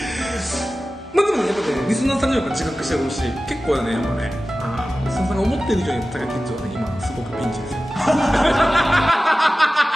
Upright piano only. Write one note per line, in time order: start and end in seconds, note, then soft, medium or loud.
0.00 0.21 F#5 loud
0.21 0.50 E5 medium
0.51 0.90 E3 medium
0.51 0.90 G3 medium
0.51 0.90 B3 medium
0.51 0.90 C#4 medium
0.51 0.61 D5 medium
0.60 1.43 G5 medium
1.38 1.74 F#5 medium
1.66 2.03 F#3 medium
1.66 2.03 A3 medium
1.66 2.03 B3 medium
1.66 2.04 D4 medium
1.77 2.03 D5 medium
2.23 2.52 E5 loud
2.50 2.77 F#5 loud
2.79 3.16 G#3 medium
2.79 3.17 C4 medium
2.79 3.17 D#4 medium
2.79 3.17 G4 medium
2.79 2.89 E5 medium
2.91 3.20 F5 medium
3.18 3.36 G5 medium
3.37 3.63 G#5 medium
3.64 4.05 F5 medium
3.93 4.30 G3 medium
3.93 4.30 B3 medium
3.93 4.30 D4 medium
3.93 4.31 E4 medium
4.04 4.30 D5 medium
4.49 4.75 E5 loud
4.78 5.07 F#5 medium
5.06 5.43 G3 medium
5.06 5.43 B3 medium
5.06 5.43 C#4 soft
5.06 5.44 E4 medium
5.06 5.17 E5 medium
5.16 5.46 F#5 loud
5.44 5.62 G5 medium
5.61 5.82 A#5 loud
5.81 5.90 F5 medium
5.90 6.31 F#5 loud
6.19 6.56 A3 medium
6.19 6.57 B3 medium
6.19 6.57 D4 medium
6.19 6.57 F#4 medium
6.28 6.56 D5 medium
6.75 7.05 E5 medium
7.03 7.30 F#5 medium
7.32 7.69 A3 medium
7.32 7.70 C#4 medium
7.32 7.70 E4 medium
7.32 7.71 G#4 medium
7.32 7.43 E5 medium
7.44 7.70 F#5 medium
7.72 7.88 G#5 medium
7.91 8.16 A5 medium
8.18 8.59 G5 loud
8.46 8.83 G3 medium
8.46 8.83 B3 medium
8.46 8.84 D4 medium
8.46 8.84 F#4 medium
8.57 8.83 D5 medium
9.02 9.11 E5 loud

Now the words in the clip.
まあでもねやっぱねリスナーさんにはやっぱ自覚してほしい。結構ねやっぱね。あのリスナーさんが思ってる以上にやっぱタカキッズはね今すごくピンチですよ